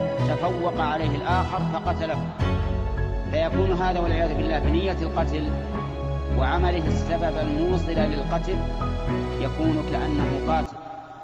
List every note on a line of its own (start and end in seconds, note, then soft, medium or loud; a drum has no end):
0.00 0.15 E3 medium
0.00 0.15 G#3 medium
0.00 2.41 B3 medium
0.00 0.19 C#4 medium
0.00 0.19 E4 medium
0.00 0.19 G#4 medium
0.00 2.41 B4 medium
0.00 0.16 C#5 loud
0.00 0.71 D#5 soft
0.00 1.54 F#5 soft
0.00 2.17 B5 medium
0.18 0.26 B1 medium
0.18 0.35 B2 medium
0.18 0.27 B2 medium
0.18 1.31 D#3 medium
0.18 1.29 F#3 medium
0.18 0.47 D#4 medium
0.18 0.84 B4 medium
0.18 0.45 B4 medium
0.18 0.45 D#5 medium
0.46 0.55 B1 soft
0.46 0.63 B2 medium
0.46 0.55 B2 soft
0.46 0.74 B3 medium
0.46 0.55 D#5 soft
0.46 0.55 F#5 soft
0.74 0.82 B1 soft
0.74 0.83 B2 soft
0.74 1.02 G#3 medium
0.74 0.91 B3 medium
0.74 0.83 D#5 soft
1.01 1.10 B1 soft
1.01 1.19 B2 medium
1.01 1.10 B2 soft
1.01 1.30 F#3 soft
1.01 1.29 F#4 medium
1.01 1.11 D#5 soft
1.01 1.11 F#5 soft
1.29 1.38 E1 medium
1.29 1.46 E2 medium
1.29 1.38 E2 medium
1.29 2.13 E3 medium
1.29 2.12 G#3 medium
1.29 2.14 G#3 medium
1.29 1.84 E4 medium
1.29 1.56 B4 medium
1.29 1.56 E5 medium
1.57 1.65 E1 soft
1.57 1.66 E2 soft
1.57 1.74 E3 medium
1.57 1.66 E5 soft
1.57 1.66 G#5 soft
1.85 1.93 E1 soft
1.85 1.94 E2 soft
1.85 2.02 E2 medium
1.85 1.93 E5 soft
2.13 2.21 E1 soft
2.13 2.21 E2 soft
2.13 2.30 E3 medium
2.13 2.22 E5 medium
2.13 2.21 G#5 soft
2.40 2.67 F#1 medium
2.40 4.65 F#1 medium
2.40 2.67 F#2 medium
2.40 2.58 F#2 loud
2.40 6.82 C#3 medium
2.40 4.59 A3 medium
2.40 4.60 A3 medium
2.40 2.67 C#4 medium
2.40 6.82 C#4 medium
2.40 4.59 F#4 medium
2.40 4.60 F#4 medium
2.40 7.92 C#5 medium
2.40 6.82 C#5 medium
2.40 5.70 A5 medium
2.40 sub drop medium
2.70 2.86 F#2 medium
2.97 3.05 F#1 soft
2.97 3.05 F#2 soft
2.97 3.14 F#2 medium
2.97 3.05 A4 soft
2.97 4.60 A4 soft
2.97 4.60 G#6 soft
3.24 3.33 F#1 soft
3.24 3.32 F#2 soft
3.24 3.42 F#2 medium
3.24 3.33 F#4 soft
3.52 3.60 F#1 medium
3.52 3.60 F#2 medium
3.52 3.69 F#2 medium
3.52 3.78 C#4 medium
3.80 3.97 F#3 medium
4.08 4.16 F#1 soft
4.08 4.16 F#2 soft
4.08 4.25 F#2 medium
4.08 4.16 A4 medium
4.35 4.43 F#1 soft
4.35 4.43 F#2 soft
4.35 4.53 F#2 medium
4.35 4.43 F#4 soft
4.63 4.71 C#2 medium
4.63 4.80 C#2 medium
4.63 6.87 C#2 medium
4.63 4.89 G#3 medium
4.63 9.08 G#3 medium
4.63 9.04 G#3 medium
4.63 9.04 E4 medium
4.63 9.08 E4 medium
4.91 5.08 C#2 medium
5.18 5.27 C#2 soft
5.18 5.36 C#2 medium
5.18 5.26 E4 soft
5.46 5.54 C#2 soft
5.46 5.64 C#2 medium
5.46 5.55 C#4 soft
5.74 5.82 C#2 medium
5.74 5.91 C#2 medium
5.74 6.00 G#3 medium
5.74 9.08 G#5 medium
5.74 7.37 C#6 medium
6.03 6.19 C#3 medium
6.30 6.38 C#2 soft
6.30 6.47 C#2 medium
6.30 6.38 E4 medium
6.57 6.65 C#2 soft
6.57 6.75 C#2 medium
6.57 6.66 C#4 medium
6.85 9.09 E1 medium
6.85 6.94 E1 medium
6.85 6.93 E2 medium
6.85 7.02 E2 medium
6.85 9.08 E3 medium
6.85 7.12 G#3 medium
6.85 10.66 B3 medium
6.85 9.08 E5 medium
7.13 7.30 E2 medium
7.13 8.76 G#4 soft
7.13 8.76 G#5 medium
7.41 7.49 E1 medium
7.41 7.58 E2 medium
7.41 7.49 E2 soft
7.41 7.49 E4 medium
7.69 7.77 E1 soft
7.69 7.85 E2 medium
7.69 7.77 E2 soft
7.69 7.77 B3 soft
7.96 8.05 E1 medium
7.96 8.13 E2 medium
7.96 8.04 E2 medium
7.96 8.23 G#3 medium
7.96 10.66 B4 medium
8.25 8.41 E3 medium
8.52 8.60 E1 medium
8.52 8.60 E2 medium
8.52 8.69 E2 medium
8.52 8.61 E4 medium
8.80 8.88 E1 soft
8.80 8.88 E2 medium
8.80 8.97 E2 medium
8.80 8.88 B3 medium
8.80 10.43 D#6 medium
9.08 10.66 B1 medium
9.08 9.16 B1 medium
9.08 9.25 B2 medium
9.08 9.16 B2 medium
9.08 10.66 D#3 medium
9.08 10.66 F#3 medium
9.08 9.34 F#3 medium
9.08 10.66 F#3 medium
9.08 10.66 F#4 medium
9.08 10.66 D#5 medium
9.08 10.66 F#5 medium
9.36 9.52 B2 medium
9.63 9.72 B1 medium
9.63 9.71 B2 medium
9.63 9.80 B2 medium
9.63 9.72 D#4 medium
9.91 9.99 B1 medium
9.91 9.99 B2 medium
9.91 10.08 B2 medium
9.91 9.99 B3 medium
10.19 10.27 B1 medium
10.19 10.27 B2 medium
10.19 10.36 B2 medium
10.19 10.45 F#3 medium
10.47 10.63 B3 medium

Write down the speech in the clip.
تفوق عليه الآخر فقتله. فيكون هذا والعياذ بالله بنية القتل وعمله السبب الموصل للقتل يكون كأنه قاتل.